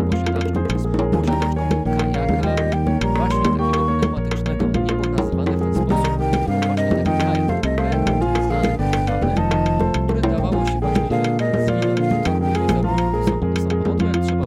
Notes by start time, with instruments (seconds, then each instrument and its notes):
Already playing: fingered electric bass F2
0.12 grand piano F3 F4 F5, high bongo, high conga, high timbale
0.26 grand piano F3 F4 F5, high bongo, high conga, high timbale
0.36 high bongo
0.40 high conga, high timbale
0.45 high bongo
0.55 grand piano G#3 G#4 C5, low bongo, high conga, low timbale
0.65 high bongo
0.69 fingered electric bass A#1, high conga, high timbale
0.75 low bongo
0.83 grand piano G#3 G#4 A#4, high conga
0.94 low bongo, high conga
0.98 grand piano G#3 G#4 A#4, high timbale
1.12 fingered electric bass D#2, trombone F3, flute G#5, low bongo, high conga, low timbale
1.24 trombone G3, flute A#5, low bongo, low timbale
1.28 grand piano G3 G4 G5
1.33 low bongo
1.42 high bongo, high conga, high timbale
1.56 trombone D#3, grand piano A#3 A#4 C#5, flute G#5, high bongo, high conga
1.71 high bongo, high conga, high timbale, low timbale
1.85 fingered electric bass A#1, trombone D#3, grand piano A#3 A#4 C#5, flute G5
1.99 high bongo, high conga, high timbale
2.14 trombone C#3, grand piano A#3 A#4 C#5, flute F5, high bongo, high conga, high timbale
2.28 fingered electric bass D#2, high bongo, low bongo, high conga, low timbale
2.43 trombone A#2, grand piano G3 G4 G5, flute D#5, high bongo, high conga, high timbale
2.57 grand piano G3 G4 G5, high bongo, high conga, high timbale
2.72 trombone D#3, flute G5, high bongo, high conga, high timbale
2.86 grand piano A#3 A#4 C#5, high bongo, high conga, low timbale
3.01 fingered electric bass A#1, trombone G3, flute A#5, high conga, high timbale
3.15 grand piano A#3 A#4 C#5, high bongo, high conga
3.30 trombone G3, grand piano A#3 A#4 C#5, flute C6, high bongo, high conga, high timbale
3.45 fingered electric bass D#2, high bongo, low bongo, high conga, high timbale, low timbale
3.59 grand piano G3 G4 G5, trombone A#3, flute C#6, high bongo
3.73 high bongo, high conga, high timbale
3.88 grand piano A#3 A#4 C#5, high bongo, high conga
4.02 high bongo, high conga, high timbale, low timbale
4.17 fingered electric bass A#1, grand piano A#3 A#4 C#5
4.31 high bongo, high conga, high timbale
4.46 grand piano A#3 A#4 C#5, high bongo, high conga, high timbale
4.60 fingered electric bass A#1, high bongo, low bongo, high conga, low timbale
4.74 grand piano F3 F4 F5, high bongo, high conga, high timbale
4.89 grand piano F3 F4 F5, high bongo, high conga, high timbale
5.03 high bongo, high conga, high timbale
5.18 grand piano G#3 G#4 A#4, high bongo, high conga, high timbale
5.32 fingered electric bass F2, high conga
5.46 grand piano G#3 G#4 A#4, high bongo, high conga, high timbale
5.61 grand piano G#3 G#4 A#4, high bongo, high conga
5.75 fingered electric bass C2, trombone F3, flute G#5, high bongo, low bongo, high conga
5.89 grand piano D#3 D#4 D#5, trombone G3, flute A#5, high bongo, high conga, low timbale
6.04 high bongo, high conga, high timbale
6.19 trombone D#3, grand piano G3 G4 A#4, flute G5, high bongo, high conga
6.33 high bongo, high conga, high timbale, low timbale
6.47 fingered electric bass G2, trombone C3, grand piano G3 G4 A#4, flute F5
6.62 high bongo, high conga, high timbale
6.76 trombone C3, grand piano G3 G4 A#4, flute D#5, high bongo, high conga, high timbale
6.90 fingered electric bass F2, high bongo, low bongo, high conga, low timbale
7.05 grand piano D#3 D#4 D#5, trombone D#3, flute G5, high bongo, high conga, high timbale
7.19 grand piano D#3 D#4 D#5, high bongo, high conga, high timbale
7.34 high bongo, high conga, high timbale
7.48 trombone C3, grand piano A3 A4 C5, flute F5, high bongo, high conga, low timbale
7.63 fingered electric bass C2, trombone C3, flute D#5, high conga, high timbale
7.77 trombone C3, grand piano A3 A4 C5, flute F5, high bongo, high conga
7.91 trombone D#3, grand piano A3 A4 C5, flute G5, high bongo, high conga, high timbale
8.06 fingered electric bass A#1, high bongo, low bongo, high conga, high timbale, low timbale
8.21 grand piano F3 F4 F5, trombone F3, flute G#5, high bongo
8.35 high bongo, high conga, high timbale
8.49 trombone D3, grand piano G#3 G#4 A#4, flute F5, high bongo, high conga
8.63 high bongo, high conga, high timbale, low timbale
8.79 fingered electric bass G1, trombone D3, grand piano B3 B4 D5, flute G5
8.93 high bongo, high conga, high timbale
9.07 trombone D3, grand piano B3 B4 D5, flute F5, high bongo, high conga, high timbale
9.21 fingered electric bass F1, trombone D3, flute G5, high bongo, low bongo, high conga, low timbale
9.36 grand piano D#3 D#4 D#5, trombone F3, flute A5, high bongo, high conga, high timbale
9.51 grand piano D#3 D#4 D#5, high bongo, high conga, high timbale
9.65 high bongo, high conga, high timbale
9.79 grand piano A3 A4 C5, high bongo, high conga, low timbale
9.94 fingered electric bass C2, high conga, high timbale
10.09 grand piano A3 A4 C5, high bongo, high conga
10.23 grand piano A3 A4 C5, high bongo, high conga, high timbale
10.38 fingered electric bass A#1, trombone D#3, flute G5, low bongo, high conga
10.52 grand piano F3 F4 F5, trombone F3, flute G#5, low bongo, high conga, low timbale
10.67 high conga, high timbale
10.81 trombone D3, grand piano G#3 G#4 A#4, flute G5, high conga
10.95 high conga, high timbale, low timbale
11.10 fingered electric bass A#2, trombone D3, grand piano G#3 G#4 A#4, flute F5
11.24 high conga, high timbale
11.39 trombone A#2, grand piano G#3 G#4 A#4, flute D#5, high conga, high timbale
11.53 fingered electric bass A#2, high conga, low timbale
11.67 trombone A#2, grand piano F3 F4 F5, flute D5, high conga, high timbale
11.81 grand piano F3 F4 F5, high conga, high timbale
11.96 trombone D3, flute F5, high conga, high timbale
12.11 grand piano G#3 G#4 A#4, high conga, low timbale
12.25 fingered electric bass F2, trombone D#3, flute G5, high conga, high timbale
12.39 trombone D3, grand piano G#3 G#4 A#4, flute G5, high conga
12.54 trombone F3, grand piano G#3 G#4 A#4, flute G#5, high conga, high timbale
12.68 fingered electric bass A#1, high conga, high timbale, low timbale
12.83 grand piano F3 F4 F5, trombone F3, flute A#5, high conga
12.97 high conga, high timbale
13.12 grand piano G#3 G#4 A#4, high conga
13.27 high conga, high timbale, low timbale
13.42 fingered electric bass F2, grand piano G#3 G#4 A#4
13.56 high conga, high timbale
13.70 grand piano G#3 G#4 A#4, high conga, high timbale
13.85 fingered electric bass F2, high conga, low timbale
13.99 grand piano F3 F4 F5, high conga, high timbale
14.14 grand piano F3 F4 F5, high conga, high timbale
14.28 high conga, high timbale